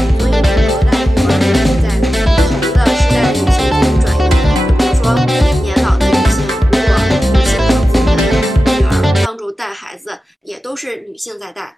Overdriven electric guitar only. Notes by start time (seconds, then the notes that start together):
0.33 D4
0.44 G3
0.57 A3
0.92 C4
1.30 D4
1.41 G3
1.54 A3
2.14 A3
2.26 E4
2.38 D4
2.86 D4
3.10 D4
3.23 F#4
3.47 F#4
3.59 C4
3.72 A4
4.20 F#4
4.31 C4
4.44 D4
4.80 F#4
5.17 F#4
5.28 C4
5.41 D4
6.01 D4
6.14 A4
6.25 A3
6.73 A3
6.97 A3
7.10 D4
7.35 C4
7.46 G3
7.59 E4
8.07 D4
8.18 G3
8.31 A3
8.67 C4
9.04 D4
9.15 G3